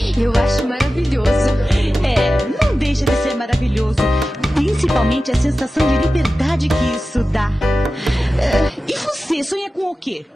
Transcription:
Already playing: G1
0.14 closed hi-hat
0.35 G1 D4 G4 B4 D5, kick, closed hi-hat
0.59 closed hi-hat, high bongo
0.80 B1, kick, cross-stick, closed hi-hat
1.05 closed hi-hat
1.25 G1 D4 G4 B4 D5, kick, closed hi-hat
1.48 closed hi-hat
1.71 G1, kick, closed hi-hat
1.95 closed hi-hat, high bongo
2.16 B1 D4 G4 B4 D5, kick, cross-stick, closed hi-hat
2.39 closed hi-hat
2.62 G1, kick, cross-stick, closed hi-hat
2.85 closed hi-hat
3.07 D4 G4 B4 D5, kick, open hi-hat, high bongo, low bongo
3.30 closed hi-hat
3.53 C2, kick, closed hi-hat
3.77 closed hi-hat
3.98 C2 D#4 G4 C5 D#5, kick, closed hi-hat
4.22 closed hi-hat, high bongo
4.44 D2, kick, cross-stick, closed hi-hat
4.68 closed hi-hat
4.88 C2 D#4 G4 C5 D#5, kick, closed hi-hat
5.12 closed hi-hat
5.34 B1, kick, closed hi-hat
5.58 closed hi-hat, high bongo
5.80 C2 D#4 G4 C5 D#5, kick, cross-stick, closed hi-hat
6.03 C2, closed hi-hat
6.25 D#2, kick, cross-stick, closed hi-hat
6.49 closed hi-hat
6.70 D#4 G4 C5 D#5, kick, open hi-hat, high bongo, low bongo
6.94 closed hi-hat
7.17 G1
7.61 G1 D4 G4 B4 D5
7.85 high bongo
8.07 B1, high bongo
8.52 G1 D4 G4 B4 D5, low bongo

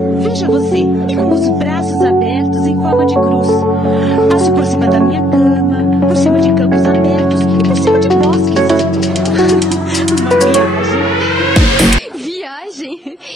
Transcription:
Already playing: F#3 A3 C#4 F#4 A4 C#5 F#5 A5, downlifter
0.02 closed hi-hat, maracas
0.15 maracas
0.26 maracas
0.39 closed hi-hat, maracas
0.48 A4, closed hi-hat, maracas
0.71 F#4, maracas
0.85 closed hi-hat, maracas
0.94 closed hi-hat, maracas
1.07 maracas
1.17 A3 C#4 F#4 C#5, maracas
1.30 A3 C#4 E4 F#4 C#5, closed hi-hat, maracas
1.41 E4, closed hi-hat, maracas
1.54 maracas
1.63 maracas
1.77 closed hi-hat, maracas
1.87 closed hi-hat, maracas
2.00 F#4, maracas
2.10 F#4, maracas
2.23 closed hi-hat, maracas
2.33 closed hi-hat, maracas
2.47 maracas
2.56 maracas
2.69 closed hi-hat, maracas
2.79 closed hi-hat, maracas
2.92 B4, maracas
3.02 maracas
3.16 A3 C#4 F#4 C#5, closed hi-hat, maracas
3.25 closed hi-hat, maracas
3.38 maracas
3.48 A4, maracas
3.62 A4, closed hi-hat, maracas
3.72 closed hi-hat, maracas
3.85 A3 C#4 F#4 C#5, maracas
3.95 maracas
4.08 closed hi-hat, maracas
4.18 E4 A4, closed hi-hat, maracas
4.40 F#4, maracas
4.54 closed hi-hat, maracas
4.63 closed hi-hat, maracas
4.77 maracas
4.87 A3 C#4 F#4 C#5, maracas
5.00 A3 C#4 F#4 C#5, closed hi-hat, maracas
5.10 closed hi-hat, maracas
5.23 maracas
5.33 C#4, maracas
5.46 closed hi-hat, maracas
5.56 closed hi-hat, maracas
5.69 maracas
5.79 maracas
5.92 closed hi-hat, maracas
6.02 C#4, closed hi-hat, maracas
6.16 C#4
6.26 E4, maracas
6.39 closed hi-hat, maracas
6.48 closed hi-hat, maracas
6.62 maracas
6.71 A3 C#4 F#4 C#5, maracas
6.85 A3 C#4 F#4 C#5, closed hi-hat, maracas
6.94 closed hi-hat, maracas
7.08 maracas
7.18 maracas
7.31 closed hi-hat, maracas
7.41 closed hi-hat, maracas
7.54 maracas
7.64 maracas
7.77 closed hi-hat, maracas
7.87 A4, closed hi-hat, riser, maracas
8.10 F#4, maracas
8.23 closed hi-hat, maracas
8.33 closed hi-hat, maracas
8.47 maracas
8.56 A3 C#4 F#4 C#5, maracas
8.69 A3 C#4 E4 F#4 C#5, closed hi-hat, maracas
8.79 E4, closed hi-hat, maracas
8.93 maracas
9.02 maracas
9.16 closed hi-hat, maracas
9.25 closed hi-hat, maracas
9.38 F#4, maracas
9.48 F#4, maracas
9.62 closed hi-hat, maracas
9.72 closed hi-hat, maracas
9.94 maracas
10.08 closed hi-hat, maracas
10.17 closed hi-hat, maracas
10.31 B4, maracas
10.41 A3 C#4 F#4 C#5, maracas
10.54 A3 C#4 F#4 C#5, closed hi-hat, maracas
11.56 F#1 A3 C#4 F#4, kick, closed hi-hat, crash, downlifter
11.79 F#1, open hi-hat
11.93 finger snap, closed hi-hat

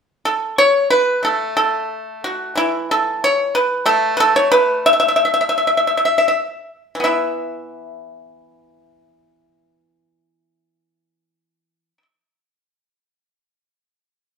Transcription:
0.25 A4
0.58 C#5
0.90 B4
1.23 A3 A4
1.57 A4
2.24 F#4
2.56 E3 E4
2.91 A4
3.24 C#5
3.55 B4
3.86 A3 A4
4.17 A4 B4
4.36 C#5
4.52 B4
4.86 E5
4.93 E5
5.00 E5
5.08 E5
5.16 E5
5.25 E5
5.34 E5
5.41 E5
5.49 E5
5.58 E5
5.67 E5
5.77 E5
5.87 E5
5.97 E5
6.05 E5
6.18 E5
6.28 E5
6.95 E3
7.00 B3 E5
7.05 E4

